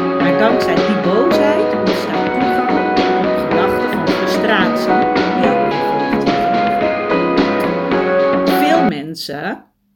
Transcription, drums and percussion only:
0.20 kick medium
0.20 closed hi-hat medium
0.49 closed hi-hat medium
0.62 kick loud
0.76 snare loud
0.76 closed hi-hat loud
0.76 tambourine medium
1.03 closed hi-hat medium
1.31 kick loud
1.31 closed hi-hat medium
1.59 closed hi-hat medium
1.86 snare loud
1.86 closed hi-hat medium
1.86 tambourine medium
2.14 snare soft
2.14 closed hi-hat medium
2.27 kick loud
2.41 kick medium
2.41 closed hi-hat medium
2.70 closed hi-hat medium
2.97 snare loud
2.97 closed hi-hat loud
2.97 tambourine medium
3.24 kick medium
3.24 closed hi-hat medium
3.51 kick loud
3.51 closed hi-hat medium
3.79 closed hi-hat medium
3.93 kick medium
4.07 snare loud
4.07 closed hi-hat medium
4.07 tambourine medium
4.33 closed hi-hat medium
4.61 kick medium
4.61 closed hi-hat medium
4.89 closed hi-hat medium
5.02 kick loud
5.16 snare loud
5.16 closed hi-hat loud
5.16 tambourine medium
5.43 kick loud
5.43 closed hi-hat medium
5.71 closed hi-hat loud
5.99 closed hi-hat medium
6.26 snare loud
6.26 closed hi-hat medium
6.26 tambourine medium
6.54 snare soft
6.54 closed hi-hat medium
6.67 kick loud
6.81 kick medium
6.81 closed hi-hat medium
7.10 closed hi-hat medium
7.37 snare loud
7.37 closed hi-hat loud
7.37 tambourine medium
7.64 kick medium
7.64 closed hi-hat medium
7.92 kick loud
7.92 closed hi-hat medium
8.19 closed hi-hat medium
8.33 kick medium
8.46 snare loud
8.46 closed hi-hat medium
8.46 tambourine medium
8.74 closed hi-hat medium

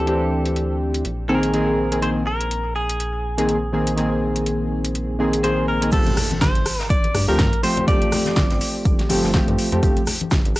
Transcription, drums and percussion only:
0.07 closed hi-hat medium
0.46 closed hi-hat medium
0.56 closed hi-hat soft
0.94 closed hi-hat medium
1.05 closed hi-hat medium
1.43 closed hi-hat medium
1.54 closed hi-hat soft
1.92 closed hi-hat medium
2.02 closed hi-hat medium
2.41 closed hi-hat medium
2.51 closed hi-hat medium
2.89 closed hi-hat medium
3.00 closed hi-hat medium
3.38 closed hi-hat medium
3.49 closed hi-hat medium
3.87 closed hi-hat medium
3.98 closed hi-hat medium
4.36 closed hi-hat medium
4.46 closed hi-hat medium
4.85 closed hi-hat medium
4.95 closed hi-hat medium
5.33 closed hi-hat medium
5.44 closed hi-hat medium
5.82 closed hi-hat medium
5.92 kick loud
5.92 closed hi-hat medium
5.92 crash loud
5.92 shaker medium
6.07 closed hi-hat medium
6.07 closed hi-hat soft
6.07 high conga medium
6.17 cross-stick medium
6.17 open hi-hat loud
6.17 low conga medium
6.17 shaker medium
6.31 closed hi-hat soft
6.31 high conga loud
6.41 kick loud
6.41 snare loud
6.41 closed hi-hat medium
6.41 shaker loud
6.55 closed hi-hat medium
6.66 cross-stick medium
6.66 open hi-hat loud
6.66 shaker medium
6.80 snare medium
6.90 kick loud
6.90 closed hi-hat medium
6.90 shaker medium
7.04 closed hi-hat medium
7.04 muted conga medium
7.15 cross-stick medium
7.15 open hi-hat loud
7.15 low conga medium
7.15 shaker medium
7.39 kick loud
7.39 snare loud
7.39 closed hi-hat medium
7.39 shaker medium
7.52 closed hi-hat medium
7.52 high conga medium
7.63 open hi-hat medium
7.63 shaker medium
7.77 closed hi-hat soft
7.77 low conga medium
7.88 kick loud
7.88 closed hi-hat medium
7.88 shaker medium
8.02 closed hi-hat medium
8.02 closed hi-hat soft
8.02 high conga medium
8.12 cross-stick medium
8.12 snare soft
8.12 open hi-hat loud
8.12 low conga medium
8.12 shaker medium
8.26 snare medium
8.26 closed hi-hat soft
8.26 muted conga soft
8.26 high conga medium
8.36 kick loud
8.36 snare loud
8.36 closed hi-hat medium
8.36 shaker medium
8.50 snare soft
8.50 closed hi-hat medium
8.60 open hi-hat loud
8.60 shaker medium
8.85 kick loud
8.85 closed hi-hat medium
8.85 shaker loud
8.99 snare soft
8.99 closed hi-hat medium
9.09 open hi-hat loud
9.09 muted conga medium
9.09 low conga medium
9.09 shaker medium
9.24 snare soft
9.34 kick loud
9.34 snare loud
9.34 closed hi-hat medium
9.34 shaker medium
9.48 closed hi-hat medium
9.48 muted conga medium
9.48 high conga medium
9.58 open hi-hat medium
9.58 muted conga soft
9.58 shaker medium
9.72 closed hi-hat soft
9.72 low conga medium
9.83 kick loud
9.83 closed hi-hat medium
9.83 shaker medium
9.96 closed hi-hat soft
9.96 closed hi-hat medium
9.96 high conga medium
10.06 cross-stick medium
10.06 open hi-hat loud
10.06 low conga medium
10.06 shaker medium
10.21 closed hi-hat soft
10.21 high conga medium
10.31 kick loud
10.31 snare loud
10.31 closed hi-hat medium
10.31 shaker medium
10.45 closed hi-hat medium
10.56 cross-stick medium
10.56 open hi-hat loud
10.56 shaker medium

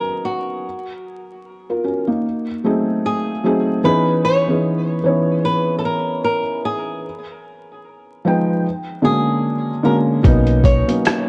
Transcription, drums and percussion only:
10.24 kick loud
10.24 closed hi-hat medium
10.47 closed hi-hat soft
10.64 kick medium
10.64 closed hi-hat medium
10.89 closed hi-hat soft
11.05 cross-stick loud
11.05 closed hi-hat medium
11.05 tambourine medium

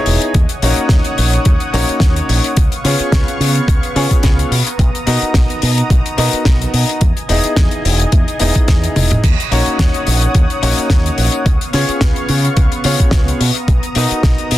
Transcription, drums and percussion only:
0.06 open hi-hat medium
0.22 closed hi-hat medium
0.34 kick loud
0.34 closed hi-hat medium
0.49 closed hi-hat soft
0.62 open hi-hat loud
0.76 closed hi-hat medium
0.89 kick loud
0.89 snare loud
0.89 closed hi-hat medium
1.04 closed hi-hat soft
1.18 open hi-hat medium
1.33 closed hi-hat medium
1.45 kick loud
1.45 closed hi-hat medium
1.60 closed hi-hat soft
1.74 open hi-hat loud
1.89 closed hi-hat medium
2.00 kick loud
2.00 snare loud
2.00 closed hi-hat medium
2.16 closed hi-hat soft
2.29 open hi-hat medium
2.44 closed hi-hat medium
2.57 kick loud
2.57 closed hi-hat medium
2.72 closed hi-hat soft
2.85 open hi-hat loud
2.99 closed hi-hat medium
3.12 kick loud
3.12 snare loud
3.12 closed hi-hat medium
3.28 closed hi-hat soft
3.41 open hi-hat loud
3.55 closed hi-hat medium
3.68 kick loud
3.68 closed hi-hat medium
3.83 closed hi-hat soft
3.96 open hi-hat loud
4.11 kick medium
4.11 closed hi-hat medium
4.23 kick loud
4.23 snare loud
4.23 closed hi-hat medium
4.39 closed hi-hat medium
4.52 open hi-hat loud
4.67 closed hi-hat medium
4.79 kick loud
4.79 closed hi-hat medium
4.95 closed hi-hat soft
5.07 open hi-hat loud
5.22 closed hi-hat medium
5.34 kick loud
5.34 snare loud
5.34 closed hi-hat medium
5.50 closed hi-hat soft
5.62 open hi-hat medium
5.78 closed hi-hat medium
5.90 kick loud
5.90 closed hi-hat medium
6.06 closed hi-hat soft
6.18 open hi-hat loud
6.33 closed hi-hat medium
6.45 kick loud
6.45 snare loud
6.45 closed hi-hat medium
6.62 closed hi-hat soft
6.74 open hi-hat medium
6.89 closed hi-hat medium
7.01 kick loud
7.01 closed hi-hat medium
7.17 closed hi-hat soft
7.29 open hi-hat loud
7.44 closed hi-hat medium
7.56 kick loud
7.56 snare loud
7.56 closed hi-hat medium
7.71 closed hi-hat soft
7.85 open hi-hat loud
8.00 closed hi-hat medium
8.12 kick loud
8.12 closed hi-hat medium
8.28 closed hi-hat soft
8.39 open hi-hat loud
8.55 kick medium
8.55 closed hi-hat medium
8.68 kick loud
8.68 snare loud
8.68 closed hi-hat medium
8.84 closed hi-hat soft
8.96 open hi-hat medium
8.96 high tom medium
9.11 closed hi-hat medium
9.11 mid tom medium
9.24 kick loud
9.24 closed hi-hat medium
9.24 crash medium
9.40 closed hi-hat soft
9.52 open hi-hat medium
9.66 closed hi-hat medium
9.79 kick loud
9.79 snare loud
9.79 closed hi-hat medium
9.94 closed hi-hat soft
10.07 open hi-hat loud
10.22 closed hi-hat medium
10.35 kick loud
10.35 closed hi-hat medium
10.50 closed hi-hat soft
10.63 open hi-hat loud
10.78 closed hi-hat medium
10.90 kick loud
10.90 snare loud
10.90 closed hi-hat medium
11.06 closed hi-hat soft
11.18 open hi-hat loud
11.32 closed hi-hat medium
11.46 kick loud
11.46 closed hi-hat medium
11.61 closed hi-hat soft
11.73 open hi-hat loud
11.89 closed hi-hat medium
12.01 kick loud
12.01 snare loud
12.01 closed hi-hat medium
12.16 closed hi-hat soft
12.29 open hi-hat medium
12.45 closed hi-hat medium
12.57 kick loud
12.57 closed hi-hat medium
12.72 closed hi-hat soft
12.84 open hi-hat loud
13.00 kick medium
13.00 closed hi-hat medium
13.11 kick loud
13.11 snare loud
13.11 closed hi-hat medium
13.28 closed hi-hat medium
13.41 open hi-hat loud
13.55 closed hi-hat medium
13.68 kick loud
13.68 closed hi-hat medium
13.83 closed hi-hat soft
13.95 open hi-hat loud
14.11 closed hi-hat medium
14.23 kick loud
14.23 snare loud
14.23 closed hi-hat medium
14.38 closed hi-hat soft
14.51 open hi-hat loud

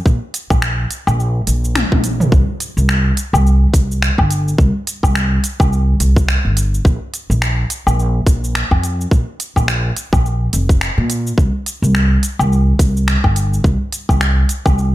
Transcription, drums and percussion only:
0.06 kick loud
0.06 cabasa soft
0.34 closed hi-hat medium
0.34 cabasa medium
0.50 kick loud
0.50 cabasa soft
0.50 low woodblock medium
0.62 finger snap loud
0.62 cabasa soft
0.91 closed hi-hat medium
0.91 cabasa medium
1.07 cabasa soft
1.07 low woodblock medium
1.20 cabasa soft
1.47 closed hi-hat medium
1.47 cabasa medium
1.64 cabasa soft
1.75 finger snap loud
1.75 high tom medium
1.75 cabasa soft
1.92 kick medium
1.92 high tom medium
2.04 closed hi-hat medium
2.04 cabasa medium
2.20 mid tom medium
2.20 cabasa soft
2.32 kick loud
2.32 cabasa soft
2.60 closed hi-hat medium
2.60 cabasa medium
2.78 cabasa soft
2.89 finger snap loud
2.89 cabasa soft
3.17 closed hi-hat medium
3.17 cabasa medium
3.34 cabasa soft
3.34 low woodblock medium
3.47 cabasa soft
3.74 kick loud
3.74 closed hi-hat medium
3.74 cabasa medium
3.92 cabasa soft
4.02 finger snap medium
4.02 cabasa soft
4.18 kick medium
4.18 low woodblock medium
4.31 closed hi-hat medium
4.31 cabasa medium
4.48 cabasa soft
4.58 kick loud
4.58 cabasa soft
4.87 closed hi-hat medium
4.87 cabasa medium
5.03 kick medium
5.03 cabasa soft
5.03 low woodblock medium
5.15 finger snap loud
5.15 cabasa soft
5.44 closed hi-hat medium
5.44 cabasa medium
5.60 kick loud
5.60 cabasa soft
5.60 low woodblock medium
5.73 cabasa soft
6.00 closed hi-hat medium
6.00 cabasa medium
6.16 kick loud
6.16 cabasa soft
6.29 finger snap loud
6.29 cabasa soft
6.57 closed hi-hat medium
6.57 cabasa medium
6.74 cabasa soft
6.85 kick loud
6.85 cabasa soft
7.14 closed hi-hat medium
7.14 cabasa medium
7.31 cabasa soft
7.42 finger snap loud
7.42 cabasa soft
7.70 closed hi-hat medium
7.70 cabasa medium
7.87 cabasa soft
7.87 low woodblock medium
7.99 cabasa soft
8.27 kick loud
8.27 closed hi-hat medium
8.27 cabasa medium
8.44 cabasa soft
8.55 finger snap loud
8.55 cabasa soft
8.71 kick medium
8.71 low woodblock medium
8.84 closed hi-hat medium
8.84 cabasa medium
9.01 cabasa soft
9.11 kick loud
9.11 cabasa soft
9.40 closed hi-hat medium
9.40 cabasa medium
9.56 kick medium
9.56 cabasa soft
9.56 low woodblock medium
9.68 finger snap loud
9.68 cabasa soft
9.97 closed hi-hat medium
9.97 cabasa medium
10.13 kick loud
10.13 cabasa soft
10.13 low woodblock medium
10.26 cabasa soft
10.53 closed hi-hat medium
10.53 cabasa medium
10.69 kick loud
10.69 cabasa soft
10.81 finger snap loud
10.81 cabasa soft
11.10 closed hi-hat medium
11.10 cabasa medium
11.27 cabasa soft
11.38 kick loud
11.38 cabasa soft
11.66 closed hi-hat medium
11.66 cabasa medium
11.84 cabasa soft
11.95 finger snap medium
11.95 cabasa soft
12.23 closed hi-hat medium
12.23 cabasa medium
12.39 cabasa soft
12.39 low woodblock medium
12.52 cabasa soft
12.79 kick loud
12.79 closed hi-hat medium
12.79 cabasa medium
12.97 cabasa soft
13.08 finger snap loud
13.08 cabasa soft
13.24 kick medium
13.24 low woodblock medium
13.36 closed hi-hat medium
13.36 cabasa medium
13.54 cabasa soft
13.64 kick loud
13.64 cabasa soft
13.92 closed hi-hat medium
13.92 cabasa medium
14.09 kick medium
14.09 cabasa soft
14.09 low woodblock medium
14.21 finger snap loud
14.21 cabasa soft
14.49 closed hi-hat medium
14.49 cabasa medium
14.66 kick loud
14.66 cabasa soft
14.66 low woodblock medium
14.79 cabasa soft

